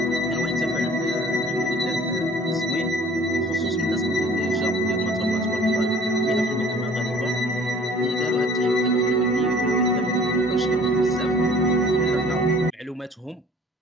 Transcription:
0.00 2.78 C#2 medium
0.00 4.05 B3 medium
0.00 4.05 E4 medium
0.00 5.90 F#4 medium
0.00 2.82 D#5 medium
0.00 12.71 B6 medium
2.81 5.85 F#2 medium
2.81 5.89 A3 medium
4.07 5.89 E5 medium
4.19 5.89 G#4 medium
5.89 8.93 B2 medium
5.89 12.71 B3 medium
6.11 12.71 F#4 medium
7.28 8.97 A4 medium
7.28 12.71 F#5 medium
8.98 12.71 C#2 medium
9.68 12.71 E3 medium

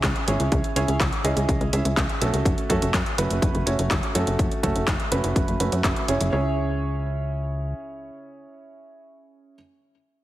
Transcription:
0.00 0.14 C#2 medium
0.00 0.25 C#4 medium
0.00 0.25 E4 medium
0.00 0.25 G#4 medium
0.00 0.25 E5 medium
0.00 kick loud
0.00 clap loud
0.00 closed hi-hat soft
0.16 closed hi-hat soft
0.28 0.38 G#1 medium
0.28 0.73 C#4 medium
0.28 0.73 E4 medium
0.28 0.73 G#4 medium
0.28 0.73 C#5 medium
0.28 closed hi-hat medium
0.40 0.50 C#2 medium
0.40 closed hi-hat soft
0.52 0.62 C#2 loud
0.52 kick loud
0.52 closed hi-hat soft
0.64 closed hi-hat soft
0.76 0.86 C#2 medium
0.76 0.95 C#4 medium
0.76 0.95 E4 medium
0.76 0.95 G#4 medium
0.76 0.95 C#5 loud
0.76 closed hi-hat medium
0.88 0.98 C#2 medium
0.88 closed hi-hat soft
1.00 1.10 C#2 medium
1.00 kick loud
1.00 clap loud
1.00 closed hi-hat soft
1.13 closed hi-hat soft
1.24 1.35 C#2 medium
1.24 1.70 C#4 medium
1.24 1.70 E4 medium
1.24 1.70 G#4 medium
1.24 1.70 D#5 medium
1.24 closed hi-hat medium
1.36 1.47 C#2 medium
1.36 closed hi-hat soft
1.49 1.59 C#2 loud
1.49 kick loud
1.49 closed hi-hat soft
1.61 1.71 C#2 medium
1.61 closed hi-hat soft
1.73 1.83 C#2 medium
1.73 2.18 C#4 medium
1.73 2.18 E4 medium
1.73 2.18 G#4 medium
1.73 2.18 E5 medium
1.73 closed hi-hat medium
1.85 1.95 C#2 medium
1.85 closed hi-hat soft
1.97 2.07 C#2 loud
1.97 kick loud
1.97 clap loud
1.97 closed hi-hat soft
2.09 closed hi-hat soft
2.21 2.31 B1 medium
2.21 2.67 A3 medium
2.21 2.67 C#4 medium
2.21 2.67 F#4 medium
2.21 2.67 A4 medium
2.21 closed hi-hat medium
2.34 2.44 C#2 medium
2.34 closed hi-hat soft
2.45 2.56 F#1 loud
2.45 kick loud
2.45 closed hi-hat soft
2.58 closed hi-hat soft
2.70 2.80 F#2 medium
2.70 2.89 A3 medium
2.70 2.89 C#4 medium
2.70 2.89 F#4 medium
2.70 2.89 A4 loud
2.70 kick medium
2.70 closed hi-hat medium
2.82 2.92 F#1 medium
2.82 closed hi-hat soft
2.94 3.04 F#2 loud
2.94 kick loud
2.94 clap loud
2.94 closed hi-hat soft
3.06 closed hi-hat soft
3.18 3.28 F#1 medium
3.18 3.64 A3 medium
3.18 3.64 C#4 medium
3.18 3.64 F#4 medium
3.18 3.64 B4 loud
3.18 closed hi-hat medium
3.31 3.40 F#1 medium
3.31 closed hi-hat soft
3.42 3.52 F#1 loud
3.42 kick loud
3.42 closed hi-hat medium
3.55 3.65 F#1 medium
3.55 closed hi-hat soft
3.66 3.77 F#1 medium
3.66 4.12 A3 medium
3.66 4.12 C#4 medium
3.66 4.12 F#4 medium
3.66 4.12 C#5 medium
3.66 closed hi-hat medium
3.79 3.89 F#1 medium
3.79 closed hi-hat soft
3.91 4.01 F#1 medium
3.91 kick loud
3.91 clap loud
3.91 closed hi-hat soft
4.03 closed hi-hat soft
4.15 4.25 F#2 medium
4.15 4.60 A3 medium
4.15 4.60 C#4 medium
4.15 4.60 F#4 medium
4.15 4.60 A4 medium
4.15 closed hi-hat medium
4.27 4.37 F#1 medium
4.27 closed hi-hat soft
4.39 4.49 F#1 loud
4.39 kick loud
4.39 closed hi-hat soft
4.51 closed hi-hat soft
4.63 4.73 F#1 medium
4.63 4.82 A3 medium
4.63 4.82 C#4 medium
4.63 4.82 F#4 medium
4.63 4.82 A4 medium
4.63 kick medium
4.63 closed hi-hat medium
4.76 4.86 F#1 medium
4.76 closed hi-hat soft
4.88 4.98 F#1 loud
4.88 kick loud
4.88 clap loud
4.88 closed hi-hat soft
5.00 closed hi-hat soft
5.12 5.22 F#1 medium
5.12 5.57 A3 medium
5.12 5.57 C#4 medium
5.12 5.57 F#4 medium
5.12 5.57 B4 medium
5.12 closed hi-hat medium
5.24 5.34 F#1 medium
5.24 closed hi-hat medium
5.36 5.46 F#1 medium
5.36 kick loud
5.36 closed hi-hat soft
5.48 5.58 F#1 medium
5.48 closed hi-hat soft
5.60 5.70 F#1 medium
5.60 6.05 A3 medium
5.60 6.05 C#4 medium
5.60 6.05 F#4 medium
5.60 6.05 B4 medium
5.60 closed hi-hat medium
5.72 5.82 F#2 medium
5.72 closed hi-hat soft
5.84 5.94 F#1 medium
5.84 kick loud
5.84 clap loud
5.84 closed hi-hat soft
5.96 closed hi-hat soft
6.08 6.19 F#1 medium
6.08 6.31 C#4 medium
6.08 6.31 E4 medium
6.08 6.31 G#4 medium
6.08 6.31 C#5 medium
6.08 closed hi-hat medium
6.21 6.31 F#1 medium
6.21 closed hi-hat medium
6.32 7.74 C#2 loud
6.32 9.55 C#4 medium
6.32 9.54 E4 medium
6.32 9.55 G#4 medium
6.32 9.55 C#5 medium

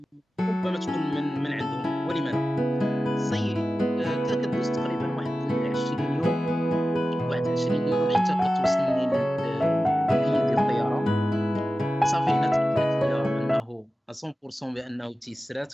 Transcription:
0.38 2.33 F#3 soft
0.38 0.87 A4 soft
0.63 1.84 E4 soft
0.87 1.83 C#4 soft
0.87 1.11 A4 soft
1.12 1.59 A4 soft
1.36 2.31 C#3 soft
1.60 2.09 A4 soft
1.84 2.57 C#4 soft
1.84 2.33 E4 soft
2.10 2.31 B4 soft
2.32 3.30 C#3 medium
2.32 2.80 E4 soft
2.57 3.79 B3 soft
2.80 3.78 G#3 soft
2.80 3.55 E4 soft
3.06 4.06 B4 soft
3.30 4.03 G#2 soft
3.55 4.05 E4 soft
3.79 4.01 G#3 soft
3.79 4.04 B3 soft
4.04 4.99 C#3 medium
4.04 4.51 A3 soft
4.04 4.28 B3 soft
4.04 4.53 E4 soft
4.04 4.77 B4 soft
4.29 5.49 B3 soft
4.52 5.48 A3 soft
4.52 5.25 E4 soft
4.77 5.74 A4 soft
5.00 5.97 C#3 soft
5.25 5.98 E4 soft
5.49 5.95 A3 soft
5.49 6.22 B3 soft
5.74 5.95 B4 soft
5.98 6.22 C#3 medium
5.98 6.25 E4 soft
6.23 8.13 E3 medium
6.23 6.70 G#3 soft
6.23 6.46 B3 soft
6.23 6.71 E4 soft
6.23 6.95 G#4 medium
6.48 7.68 B3 soft
6.71 7.68 G#3 soft
6.71 7.44 E4 soft
6.95 7.91 B4 soft
7.19 8.13 B2 soft
7.45 8.14 E4 soft
7.69 8.14 G#3 soft
7.69 8.17 B3 soft
7.92 8.16 G#4 soft
8.15 10.09 F#3 medium
8.15 8.40 A4 medium
8.15 8.40 G#5 medium
8.39 8.64 A4 medium
8.39 8.65 F#5 medium
8.64 10.11 C#4 soft
8.64 9.13 A4 medium
8.64 8.89 E5 medium
8.88 9.11 D#5 medium
9.12 9.62 C#3 medium
9.12 9.37 A4 medium
9.12 9.62 C#5 medium
9.38 10.07 A4 soft
9.60 9.86 E3 soft
9.60 9.86 E5 medium
9.85 10.09 D#3 soft
9.85 10.10 F#5 medium
10.08 11.06 C#3 medium
10.08 10.57 G#3 medium
10.08 13.60 B3 soft
10.08 10.58 E4 soft
10.08 10.34 B4 medium
10.08 10.31 E5 medium
10.32 11.06 B4 medium
10.32 10.58 E5 medium
10.57 11.54 G#3 medium
10.57 11.31 E4 soft
10.57 11.75 G#5 medium
11.06 11.79 G#2 medium
11.06 11.82 B4 medium
11.32 11.80 E4 soft
11.55 11.76 G#3 soft
11.79 12.75 C#3 medium
11.79 12.28 E4 soft
12.02 12.77 B4 medium
12.02 12.27 G#5 medium
12.27 13.23 A3 medium
12.27 13.01 E4 soft
12.27 12.52 F#5 medium
12.52 12.74 E5 medium
12.76 13.60 C#3 medium
12.76 13.60 B4 medium
12.76 13.00 D#5 medium
13.01 13.60 E4 soft
13.01 13.50 C#5 medium
13.25 13.60 A3 soft
13.49 13.60 E5 medium

